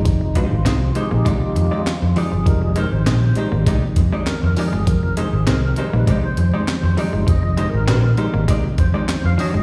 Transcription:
<<
  \new Staff \with { instrumentName = "Hollow-body jazz guitar" } { \time 4/4 \key f \dorian \tempo 4 = 100 r8 <aes ees' g' c''>16 r16 <aes ees' g' c''>16 r16 <aes ees' g' c''>16 r16 <aes ees' g' d''>16 r8 <aes ees' g' d''>16 r8 <aes ees' g' d''>16 r16 | r8 <aes ees' g' c''>16 r16 <aes ees' g' c''>16 r16 <aes ees' g' c''>16 r16 <aes ees' g' d''>16 r8 <aes ees' g' d''>16 r8 <aes ees' g' d''>16 r16 | r8 <aes ees' g' c''>16 r16 <aes ees' g' c''>16 r16 <aes ees' g' c''>16 r16 <aes ees' g' d''>16 r8 <aes ees' g' d''>16 r8 <aes ees' g' d''>16 r16 | r8 <aes ees' g' c''>16 r16 <aes ees' g' c''>16 r16 <aes ees' g' c''>16 r16 <aes ees' g' d''>16 r8 <aes ees' g' d''>16 r8 <aes ees' g' d''>16 r16 | }
  \new Staff \with { instrumentName = "Tonewheel organ" } { \time 4/4 \key f \dorian ees'8 f'4 aes'8 f'8. f'8. aes'8 | bes'16 aes'16 bes'16 c''4 r4 r16 \tuplet 3/2 { bes'4 aes'8 } | bes'8 aes'8 \tuplet 3/2 { bes'4 b'8 } c''2 | \tuplet 3/2 { ees''4 bes'8~ } bes'4~ bes'16 r16 c''8. f''16 ees''8 | }
  \new Staff \with { instrumentName = "Tonewheel organ" } { \clef bass \time 4/4 \key f \dorian r4. <aes ees' g'>4. r4 | <g aes ees'>8 r4 <g aes ees'>8 r2 | r4. <g aes ees'>8 r4. <g aes ees'>8 | r4. <g aes ees'>8 r2 | }
  \new Staff \with { instrumentName = "Clean electric guitar" } { \clef bass \time 4/4 \key f \dorian f16 r16 aes16 r16 c'16 r8 bes16 aes16 r8 aes16 r8 f16 f16 | f16 r16 aes16 r16 c'16 r8 bes16 aes16 r8 aes16 r8 f16 aes16 | f16 r16 aes16 r16 c'16 r8 bes16 aes16 r8 aes16 r8 f16 aes16 | f16 r16 aes16 r16 c'16 r8 bes16 aes16 r8 aes16 r8 f16 aes16 | }
  \new Staff \with { instrumentName = "Tonewheel organ" } { \clef bass \time 4/4 \key f \dorian <ees f c'>1~ | <ees f c'>1~ | <ees f c'>1~ | <ees f c'>1 | }
  \new Staff \with { instrumentName = "Fingered electric bass" } { \clef bass \time 4/4 \key f \dorian f,,8. aes,,16 c,8 r16 bes,,16 c,16 r16 f,16 r8 f,16 r16 g,,16 | f,,8. aes,,16 bes,,8 r16 aes,,16 c,16 r16 f,16 r8 f,16 r16 g,,16 | f,,8. aes,,16 c,8 r16 bes,,16 c,16 r16 f,16 r8 f,16 r16 g,,16 | f,,8. aes,,16 bes,,8 r16 aes,,16 c,16 r16 f,16 r8 f,16 r16 g,,16 | }
  \new DrumStaff \with { instrumentName = "Drums" } \drummode { \time 4/4 <hh bd>8 <hh bd>8 <hc hh sn>8 hh8 <hh bd>8 hh8 <hc hh sn>8 hho8 | <hh bd>8 hh8 <hc hh sn>8 hh8 <hh bd>8 <hh bd>8 <hc hh sn>8 hho8 | <hh bd>8 hh8 <hc hh sn>8 hh8 <hh bd>8 hh8 <hc hh sn>8 hho8 | <hh bd>8 hh8 <hc hh sn>8 hh8 <hh bd>8 <hh bd>8 <hc hh sn>8 hho8 | }
>>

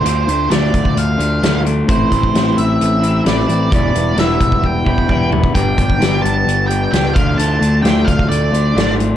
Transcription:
<<
  \new Staff \with { instrumentName = "Lead electric guitar" } { \time 4/4 \key d \dorian \tempo 4 = 131 c''4 d''4 f''4. r8 | c''4. e''4. d''4 | d''4 e''4 g''4. r8 | g''4. a''4 g''8 g''8 f''8 |
a''4 g''8 f''8 d''4. r8 | }
  \new Staff \with { instrumentName = "Clean electric guitar" } { \time 4/4 \key d \dorian <d a d' f'>8 <a d' f'>8 <d a d' f'>4. <a d' f'>8 <d a d' f'>8 <a d' f'>8 | <a, e a c' e'>8 <a c' e'>8 <a, e a c' e'>4. <a c' e'>8 <e a c' e'>8 <a c' e'>8 | <e, b, e g b e'>8 <e g b e'>8 <e, b, e g b e'>4. <e g b e'>8 <e g b e'>8 <e g b e'>8 | <g, d g b d' g'>8 <g b d' g'>8 <g, d g b d' g'>4. <g b d' g'>8 <g b d' g'>8 <d a d' f'>8 |
<d a d' f'>8 <a d' f'>8 <d a d' f'>4. <a d' f'>8 <d a d' f'>8 <a d' f'>8 | }
  \new Staff \with { instrumentName = "Picked electric bass" } { \clef bass \time 4/4 \key d \dorian d,8 d,8 d,8 d,8 d,8 d,8 d,4 | a,,8 a,,8 a,,8 a,,8 a,,4 a,,8 a,,8 | e,,8 e,,8 e,,8 e,,8 e,,8 e,,8 e,,4 | g,,8 g,,8 g,,8 g,,8 g,,4 cis,8 d,8 |
d,8 d,8 d,8 d,8 d,8 d,8 gis,,4 | }
  \new DrumStaff \with { instrumentName = "Drums" } \drummode { \time 4/4 hh8 hh8 <hh sn>8 <hh bd>16 bd16 hh8 hh8 <hh sn>8 hh8 | <hh bd>8 <hh bd>16 bd16 <hh sn>8 hh8 hh8 hh8 <hh sn>8 hh8 | <hh bd>8 hh8 <hh sn>8 <hh bd>16 bd16 bd8 bd16 bd16 bd8 tomfh16 bd16 | <hh bd>8 <hh bd>16 bd16 <hh sn>8 hh8 hh8 hh8 <hh sn>8 <hh bd>8 |
hh8 hh8 <hh sn>8 <hh bd>16 bd16 hh8 hh8 <hh sn>8 hh8 | }
>>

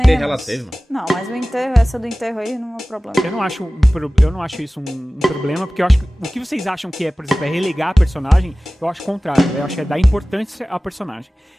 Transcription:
\new DrumStaff \with { instrumentName = "Drums" } \drummode { \time 6/8 \tempo 4. = 58 <hh bd>8 hh8 hh8 <hh ss>8 hh8 <hh bd>8 | hh8 hh8 hh8 <hh ss>8 hh8 <hh bd>8 | <hh bd>8 hh8 hh8 <hh ss>8 hh8 <hh bd>8 | hh8 hh8 hh8 <hh ss>8 hh8 <hh bd>8 |
<hh bd>8 hh8 hh8 <hh sn>8 hh8 <hh bd>8 | }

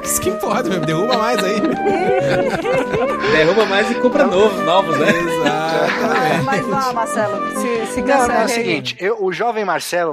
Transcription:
<<
  \new Staff \with { instrumentName = "Trumpet" } { \time 2/4 \tempo 4 = 140 d''8 ees''8 d''8 ees''8~ | ees''2 | g''8 fis''8 r4 | g'16 b'8 c''16 d''16 c''8 b'16 |
g'16 aes'16 g'8 b'8 g'8 | b'16 d''32 ees''32 d''16 ees''16 d''8 c''8 | b'8 aes'16 g'16 b'4 | g'16 b'8 c''16 d''16 c''8 b'16 |
c''16 d''16 ees''8 d''8 c''8 | g'16 b'8 c''16 d''16 c''16 b'16 r16 | }
  \new Staff \with { instrumentName = "Clarinet" } { \time 2/4 r2 | r2 | r2 | g'16 b'8 c''16 d''16 c''8 b'16 |
g'16 aes'16 g'8 b'8 g'8 | b'16 r32 ees''32 d''16 ees''16 d''8 c''8 | b'8 aes'16 g'16 b'4 | g'16 b'8 c''16 d''16 c''8 b'16 |
c''16 d''16 ees''8 d''8 c''8 | g'16 b'8 c''16 d''16 c''16 b'16 r16 | }
  \new Staff \with { instrumentName = "Trombone" } { \time 2/4 r8 a8 r8 a8 | r8 bes8 r8 bes8 | r8 a8 r8 a8 | r8 b8 r8 b8 |
r8 b8 r8 b8 | r8 b8 r8 b8 | r8 b8 r8 b8 | r8 c'8 r8 c'8 |
r8 c'8 r8 c'8 | r8 b8 r8 b8 | }
  \new Staff \with { instrumentName = "Euphonium" } { \clef bass \time 2/4 r8 fis8 r8 fis8 | r8 g8 r8 g8 | r8 fis8 r8 fis8 | r8 g8 r8 g8 |
r8 g8 r8 g8 | r8 g8 r8 g8 | r8 g8 r8 g8 | r8 aes8 r8 aes8 |
r8 aes8 r8 aes8 | r8 g8 r8 g8 | }
  \new Staff \with { instrumentName = "Tuba" } { \clef bass \time 2/4 d,4 a,,4 | ees,4 bes,,4 | d,4 gis,,4 | g,,4 d,4 |
g,,4 d,4 | g,,4 d,4 | g,,8 b,,8 g,,8 f,,8 | f,,4 c,4 |
f,,4 f,,4 | g,,4 d,4 | }
  \new DrumStaff \with { instrumentName = "Drums" } \drummode { \time 2/4 bd8 sn8 sn8 sn8 | bd8 sn8 sn8 sn8 | bd8 sn8 sn8 sn16 sn16 | bd8 sn16 sn16 sn16 sn16 sn8 |
bd8 sn16 sn16 sn16 sn16 sn16 sn16 | bd8 sn16 sn16 sn16 sn16 sn8 | bd16 sn16 sn16 sn16 sn16 sn16 sn8 | bd8 sn16 sn16 sn16 sn16 sn16 sn16 |
bd8 sn16 sn16 sn16 sn8 sn16 | bd8 sn16 sn16 sn16 sn16 sn8 | }
>>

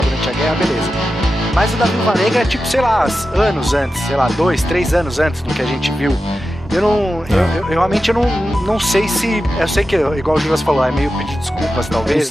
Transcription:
<<
  \new Staff \with { instrumentName = "Lead electric guitar" } { \time 4/4 \key a \major \tempo 4 = 99 r1 | g'8 b'8 e''8 g''8 b''16 d'''16 b''4.~ | b''8 r2. r8 | g'8 b'8 e''8 g''8 b''16 d'''16 b''4.~ |
b''8 r4 b''8 gis''16 b''16 gis''16 fis''16 e''16 fis''16 e''16 cis''16 | }
  \new Staff \with { instrumentName = "Tonewheel organ" } { \time 4/4 \key a \major << { \tuplet 3/2 { r4 <fis'' g''>8~ <fis'' g''>8 e''8 b'8 e''8 b'8 a'8 } <gis' a'>4 | r1 | r1 | r1 |
r1 | } \\ { r8 <a cis' e'>4. <a cis' e'>8 r4. | r1 | r1 | r1 |
r1 | } >> }
  \new Staff \with { instrumentName = "Overdriven electric guitar" } { \clef bass \time 4/4 \key a \major <a, e>8 <a, e>8 <a, fis>8 <a, fis>8 <a, e>8 <a, e>8 <a, fis>8 <a, fis>8 | e,8 e,8 e,8 d8 e,8 ais,4 e,8 | e,8 e,8 d4 g,8 e,8 e,8 e,8 | e,8 e,8 e,8 d8 e,8 ais,4 e,8 |
e,8 e,8 d4 g,8 e,8 e,8 e,8 | }
  \new Staff \with { instrumentName = "Fingered electric bass" } { \clef bass \time 4/4 \key a \major a,,8 a,,8 a,,8 a,,8 a,,8 a,,8 fis,8 a,8 | e,,8 e,,8 e,,8 d,8 e,,8 ais,,4 e,,8 | e,,8 e,,8 d,4 g,,8 e,,8 e,,8 e,,8 | e,,8 e,,8 e,,8 d,8 e,,8 ais,,4 e,,8 |
e,,8 e,,8 d,4 g,,8 e,,8 e,,8 e,,8 | }
  \new DrumStaff \with { instrumentName = "Drums" } \drummode { \time 4/4 <cymc bd>8 cymc8 <cymc sn>8 cymc8 <cymc bd>8 <cymc bd>16 sn16 sn8 sn16 sn16 | <cymc bd>4 <hho sn>8 bd8 <hho bd>4 <hho sn>8 bd8 | <hho bd>4 <hho sn>4 <hho bd>4 <hho sn>4 | <hho bd>4 <hho sn>8 bd8 <hho bd>4 <hho sn>8 bd8 |
<hho bd>4 <hho sn>4 <hho bd>4 sn8 sn16 sn16 | }
>>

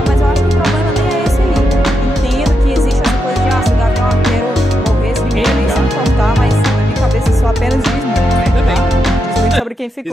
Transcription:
<<
  \new Staff \with { instrumentName = "Soft synth lead" } { \time 4/4 \key des \major \tempo 4 = 100 aes'4 aes'4 c''8 des''4 c''8 | bes'4 ges''4 ees''4 des''4 | c''8 bes'2 r4 c''8 | a'4 f''4 c''4 f''4 | }
  \new Staff \with { instrumentName = "Synth arpeggio sound" } { \time 4/4 \key des \major des'16 r16 des''8 des'8 f''8 des'8 aes'8 des'16 r16 des''16 r16 | bes16 r16 ees'8 bes8 ges'8 bes16 r16 bes'8 bes8 ees'16 r16 | c'16 r16 c''8 c'8 ees''8 c'8 aes'8 c'16 r16 c''16 r16 | c'16 r16 a'8 c'8 c''8 c'16 r16 f''8 c'8 a'16 r16 | }
  \new Staff \with { instrumentName = "Analog synth pad" } { \clef bass \time 4/4 \key des \major << { <aes, des f f'>1 | <ges bes ges'>1 | <c ees aes aes'>1 | <c f a a'>1 | } \\ { des'1 | ees'1~ | ees'1 | f'1 | } >> }
  \new Staff \with { instrumentName = "Analog synth bass" } { \clef bass \time 4/4 \key des \major f,,8 f,,8 aes,,8 aes,,16 r16 f,,8 f,,16 f,,16 f,,8 f,,8 | ges,,8 ges,,8 ges,,16 r16 ges,,8 ges,,8 ges,,16 ges,,16 ges,,16 r16 ges,,8 | aes,,8 aes,,8 c,8 c,16 r16 aes,,8 aes,,16 aes,,16 aes,,8 aes,,8 | f,,8 f,,8 f,,16 r16 f,,8 f,,8 f,,16 f,,16 f,,16 r16 f,,8 | }
  \new DrumStaff \with { instrumentName = "Drums" } \drummode { \time 4/4 <hh bd>8 hh16 hh16 <hc hh sn>8 hh16 hh16 <hh bd>8 <hh bd>16 hh16 <hc hh sn>8 <hho bd>16 hh16 | <hh bd>8 hh16 hh16 <hc hh sn>8 hh16 hh16 <hh bd>8 hh16 hh16 <hc hh sn>8 hho16 hh16 | <hh bd>8 hh16 hh16 <hc hh sn>8 hh16 hh16 <hh bd>8 <hh bd>16 hh16 <hc hh sn>8 <hho bd>16 hh16 | <hh bd>8 hh16 hh16 <hc hh sn>8 hh16 hh16 <hh bd>8 hh16 hh16 <hc hh sn>8 hho16 hh16 | }
>>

